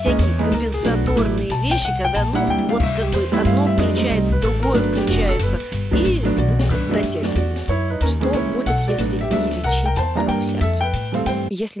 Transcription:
Already playing: upright bass F#2
0.05 grand piano E3 G#3 A#3 C#4 D#5, kick
0.19 upright bass E2, grand piano C#5, hi-hat pedal, ride
0.39 grand piano E3 G#3 A#3 D#4 B4, ride
0.52 upright bass C#2, grand piano A#4, kick, hi-hat pedal, ride
0.72 grand piano G#4, ride
0.83 upright bass B1, grand piano F#3 A3 B3 D4, kick, snare, ride
0.88 grand piano F#4
1.05 grand piano A4, kick
1.16 upright bass A1, grand piano F#3 A3 B3 E4, hi-hat pedal, ride
1.37 ride
1.49 upright bass B1, grand piano A5, kick, hi-hat pedal, ride
1.70 grand piano G5, snare, ride
1.82 upright bass C2, grand piano F#5, kick, ride
2.04 grand piano G5
2.14 upright bass A#1, grand piano A5, kick, hi-hat pedal, ride
2.33 grand piano G3 A#3 D4 E4 F#5, ride
2.47 upright bass D2, grand piano G5, high tom
2.58 high tom
2.69 grand piano F5, high tom
2.80 upright bass C2, grand piano E5, kick, crash
3.01 grand piano G4
3.12 upright bass E2, grand piano C5, kick, hi-hat pedal, ride
3.32 grand piano G3 A3 C4 E4 E5, ride
3.45 upright bass G2, grand piano F5, kick, hi-hat pedal, ride
3.67 grand piano E5
3.77 upright bass F2, grand piano F#3 G#3 B3 D4 D#5, kick, ride
3.96 grand piano G3 A3 C4 D#4
4.10 upright bass C2, kick, hi-hat pedal, ride
4.30 grand piano B4, kick
4.42 upright bass A1, grand piano A4, hi-hat pedal, ride
4.63 grand piano A#4, ride
4.73 upright bass G1, grand piano F#3 A3 B3 D4 B4, kick, ride
4.95 grand piano G4, snare, ride
5.07 upright bass F1, grand piano F#4, kick, hi-hat pedal, ride
5.27 grand piano A4, ride
5.39 upright bass F#1, grand piano B4, kick, hi-hat pedal, ride
5.60 ride
5.72 upright bass G1, kick, ride
5.91 grand piano F#3 A3 B3 D4, kick
6.05 upright bass A1, hi-hat pedal, ride
6.23 grand piano F#3 A3 B3 D4, ride
6.37 upright bass B1, grand piano F#4 D5, hi-hat pedal, mid tom
6.48 mid tom
6.59 snare
6.70 upright bass G2, grand piano D4 B4, kick, crash
6.89 grand piano F#3 A3 B3 D4 G4 E5
7.03 upright bass F#2, kick, hi-hat pedal, ride
7.22 grand piano F#3 A3 B3 D4 F#4 D5, snare, ride
7.35 upright bass E2, grand piano F#4 D5, kick, hi-hat pedal, ride
7.56 snare, ride
7.68 upright bass F#2, grand piano E4 C#5, kick, ride
7.90 grand piano D#4 B4
8.01 upright bass D#2, grand piano C#4 A#4, kick, hi-hat pedal, ride
8.20 grand piano E3 G#3 A#3 C#4 G#4, ride
8.25 grand piano B3
8.33 upright bass C#2, grand piano E4 C#5, kick, hi-hat pedal, ride
8.53 muted upright bass stroke
8.66 upright bass B1, grand piano A4 F#5, kick, ride
8.88 grand piano F#4 D5
8.98 upright bass A1, grand piano F#3 A3 B3 D4, kick, hi-hat pedal, ride
9.19 grand piano E5, ride
9.23 grand piano G4
9.30 upright bass D2, grand piano F#3 A3 B3 D4 A4 E5, kick, hi-hat pedal, ride
9.51 snare, ride
9.63 upright bass C2, grand piano A#4 F#5, kick, ride
9.86 grand piano A#4 G5
9.96 upright bass E2, grand piano C5 A5, kick, hi-hat pedal, ride
10.15 grand piano E3 G3 A#3 D4 D5 A#5
10.28 upright bass G2, grand piano A#4 G5, kick, ride
10.49 ride
10.61 upright bass F2, grand piano A4 E5, kick, ride
10.81 grand piano B4 G5
10.93 upright bass A2, kick, hi-hat pedal, ride
11.12 grand piano E3 G3 A3 C4 F5, ride
11.17 grand piano A4
11.26 upright bass G2, grand piano C5 G5, kick, hi-hat pedal, ride

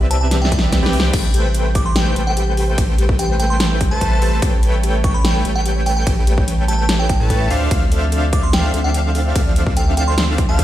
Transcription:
Already playing: sub bass C2, analog synth pad C3 G3 B4, analog polysynth C4 G4 B4 D5 E5, digital synth lead E5
0.11 synth arpeggio sound C5, synth bell A5, closed hi-hat
0.21 synth bell A5
0.31 synth arpeggio sound G4, snare, closed hi-hat
0.42 synth bell G5, snare
0.52 synth arpeggio sound E5, synth bell G5, kick, closed hi-hat
0.59 sub bass C2, analog polysynth C4 G4 B4 D5 E5, digital synth lead E5, snare
0.72 synth arpeggio sound E5, kick, snare, closed hi-hat
0.83 sub bass C2, analog polysynth C4 G4 B4 D5 G5, digital synth lead G5, snare
0.93 synth arpeggio sound E5, open hi-hat
1.00 snare
1.13 sub bass A1, analog polysynth A3 A4 B4 C5 G5, analog synth pad A3, synth arpeggio sound G4, digital synth lead G5, kick, closed hi-hat, crash, ride
1.34 synth arpeggio sound G4, closed hi-hat
1.45 synth arpeggio sound C5
1.55 closed hi-hat
1.75 synth arpeggio sound G4, synth bell D6, kick, closed hi-hat
1.86 synth bell C6
1.96 synth arpeggio sound G4, synth bell G5, snare, closed hi-hat
2.06 synth arpeggio sound C5
2.16 sub bass A1, analog polysynth A3 A4 B4 C5 G5, digital synth lead G5, closed hi-hat
2.27 synth bell G5
2.37 synth arpeggio sound G4, closed hi-hat
2.57 synth arpeggio sound G4, open hi-hat
2.68 synth arpeggio sound C5
2.78 sub bass A1, analog polysynth A3 A4 B4, digital synth lead G5, kick, closed hi-hat, ride
2.98 synth arpeggio sound G4, closed hi-hat
3.09 kick
3.19 synth arpeggio sound G4, synth bell G5, closed hi-hat
3.29 synth arpeggio sound C5
3.40 synth bell G5, closed hi-hat
3.50 synth bell C6
3.60 synth arpeggio sound G4, snare, closed hi-hat
3.81 synth arpeggio sound G4, kick, closed hi-hat
3.91 sub bass A1, analog polysynth A3 A4 B4 C5 A5, synth arpeggio sound C5, digital synth lead A5, synth bell A5
4.01 kick, closed hi-hat
4.22 sub bass A1, analog polysynth A3 A4 B4 C5 A5, synth arpeggio sound G4, digital synth lead A5, open hi-hat
4.42 sub bass A1, analog synth pad C#3, analog polysynth A3 B4 C#5 G5, synth arpeggio sound G4, digital synth lead G5, kick, closed hi-hat, ride
4.53 synth arpeggio sound C#5
4.63 closed hi-hat
4.83 synth arpeggio sound G4, closed hi-hat
5.04 synth arpeggio sound G4, synth bell C#6, kick, closed hi-hat
5.14 synth arpeggio sound C#5, synth bell B5
5.24 synth bell G5, snare, closed hi-hat
5.45 sub bass A1, analog polysynth A3 A4 B4 C#5 G5, synth arpeggio sound G4, digital synth lead G5, closed hi-hat
5.56 synth bell G5
5.66 synth arpeggio sound G4, closed hi-hat
5.76 synth arpeggio sound C#5
5.86 synth bell G5, open hi-hat
5.97 synth bell G5
6.07 sub bass A1, analog polysynth A3 A4 B4 C#5 G5, synth arpeggio sound G4, digital synth lead G5, kick, closed hi-hat, ride
6.27 synth arpeggio sound G4, closed hi-hat
6.38 synth arpeggio sound C#5, kick
6.48 closed hi-hat
6.68 synth arpeggio sound G4, synth bell A5, closed hi-hat
6.79 synth bell A5
6.89 synth arpeggio sound G4, snare, closed hi-hat
6.99 synth arpeggio sound C#5, synth bell G5
7.09 synth bell G5, synth arpeggio sound A5, kick, closed hi-hat
7.20 sub bass A2, analog polysynth A3 A4 B4 C#5 A5, digital synth lead A5
7.30 synth arpeggio sound A4, kick, closed hi-hat
7.41 synth arpeggio sound E5
7.51 sub bass D2, analog synth pad D3 F3 C4, analog polysynth D4 A4 C5 E5 F5, synth arpeggio sound A4, digital synth lead F5, open hi-hat
7.71 sub bass D2, analog polysynth D4 A4 C5 E5 F5, digital synth lead F5, kick, closed hi-hat, ride
7.92 synth arpeggio sound A4, closed hi-hat
8.02 synth arpeggio sound E5
8.12 synth arpeggio sound A4, closed hi-hat
8.23 synth arpeggio sound D5
8.33 synth bell D6, kick, closed hi-hat
8.43 synth bell C6
8.53 synth arpeggio sound A4, synth bell G5, snare, closed hi-hat
8.64 synth arpeggio sound E5
8.74 sub bass D2, analog polysynth D4 A4 C5 E5 F5, synth arpeggio sound A4, digital synth lead F5, closed hi-hat
8.84 synth arpeggio sound D5, synth bell G5
8.94 closed hi-hat
9.15 synth arpeggio sound A4, open hi-hat
9.26 synth arpeggio sound E5
9.36 sub bass D2, analog polysynth D4 A4 C5 E5 F5, synth arpeggio sound A4, digital synth lead F5, kick, closed hi-hat, ride
9.46 synth arpeggio sound D5
9.56 closed hi-hat
9.67 kick
9.77 synth arpeggio sound A4, synth bell G5, closed hi-hat
9.87 synth arpeggio sound E5
9.97 synth arpeggio sound A4, synth bell G5, closed hi-hat
10.07 synth arpeggio sound D5, synth bell C6
10.18 synth bell C6, snare, closed hi-hat
10.38 synth arpeggio sound A4, kick, closed hi-hat
10.49 sub bass D2, analog polysynth D4 A4 C5 E5 F5, synth arpeggio sound E5, digital synth lead F5, synth bell A5
10.59 synth arpeggio sound A4, kick, closed hi-hat

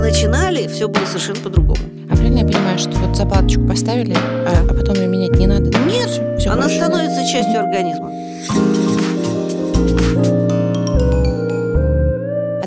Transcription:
Already playing: fingered electric bass D#2, tine electric piano D#3 A#3 D4 F4 G4, soft synth lead D5
0.14 closed hi-hat
0.55 shaker
0.95 snare, clap, closed hi-hat
1.35 closed hi-hat, shaker
1.56 fingered electric bass D2, kick
1.75 closed hi-hat
2.11 fingered electric bass D#2, tine electric piano D#3 A#3 D4 F4 D5, kick
2.15 tine electric piano A#4, shaker
2.37 tine electric piano D#5
2.52 tine electric piano F5, snare, clap, closed hi-hat
2.94 fingered electric bass A1, tine electric piano A#5, snare, shaker
3.33 fingered electric bass A#1, tine electric piano A#2 A#3 C4 D4 G#4, kick, closed hi-hat
3.75 shaker
4.10 soft synth lead B4
4.15 soft synth lead C5, snare, clap, closed hi-hat
4.54 fingered electric bass C2, soft synth lead A#4, kick, closed hi-hat, shaker
4.95 closed hi-hat
5.31 fingered electric bass D2, tine electric piano A#2 A#3 C4 D4 F4, kick
5.35 shaker
5.72 soft synth lead D5, snare, clap, closed hi-hat
6.14 shaker
6.38 fingered electric bass E1
6.54 tine electric piano F3 C4 D#4 G4 G#4 A#4, soft synth lead D#5
6.96 soft synth lead F5
8.53 tine electric piano F3 C4 D#4 G4 G#4 A#4
9.17 tine electric piano F4 D5
9.35 tine electric piano G4 D#5
9.59 tine electric piano D#4 C5
9.74 fingered electric bass A#1, tine electric piano A#2 F3 C4 D4 G#4, soft synth lead A#4
10.15 tine electric piano A#2 F3 C4 D4, soft synth lead D5
10.19 tine electric piano G#4
10.94 fingered electric bass C2, soft synth lead B4
11.36 soft synth lead A#4
11.75 fingered electric bass D2, soft synth lead C5
12.16 soft synth lead D5

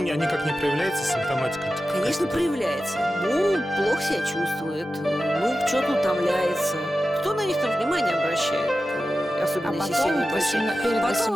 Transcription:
Already playing: harmonium G2 D3
0.20 hurdy-gurdy F5 G5
0.28 hurdy-gurdy F5
0.34 hurdy-gurdy G5
0.49 hurdy-gurdy A5
0.79 hurdy-gurdy G5
1.10 hurdy-gurdy F5
1.15 hurdy-gurdy E5
1.23 hurdy-gurdy F5
1.38 hurdy-gurdy E5
1.71 hurdy-gurdy D5
2.64 hurdy-gurdy D5
2.80 hurdy-gurdy E5
2.96 hurdy-gurdy F5
3.24 hurdy-gurdy D5
3.54 hurdy-gurdy G5
4.75 harmonium G2 D3
5.04 harp D5, hurdy-gurdy D5
5.19 harp E5, hurdy-gurdy E5
5.34 harp F5, hurdy-gurdy F5
5.43 harp F5
5.51 harp F5
5.67 harp E5, hurdy-gurdy E5
5.82 harp D5, hurdy-gurdy D5
5.96 harp D5, hurdy-gurdy D5
6.29 hurdy-gurdy C5
6.57 harp D5, hurdy-gurdy D5
7.03 harp E5
7.48 harp D5, hurdy-gurdy D5
7.65 harp E5, hurdy-gurdy E5
7.80 hurdy-gurdy F5, harp F5
8.10 hurdy-gurdy E5, harp E5
8.24 harp E5, hurdy-gurdy E5
8.39 hurdy-gurdy D5, harp D5
8.68 hurdy-gurdy C5, harp C5
8.99 harp D5, hurdy-gurdy D5
9.59 harmonium G2 D3
9.91 harp F5, hurdy-gurdy F5
10.05 harp G5, hurdy-gurdy G5
10.20 harp A5, hurdy-gurdy A5
10.53 hurdy-gurdy G5
10.60 hurdy-gurdy A5
10.68 hurdy-gurdy G5
10.79 harp F5
10.84 hurdy-gurdy F5
11.07 harp E5, hurdy-gurdy F5
11.13 hurdy-gurdy E5

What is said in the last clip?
не- а никак не проявляется симптоматика? Конечно, проявляется. Ну, плохо себя чувствует, ну, что-то утомляется. Кто на них там внимание обращает, э, особенно А если потом семьи большие? восемна- перед Потом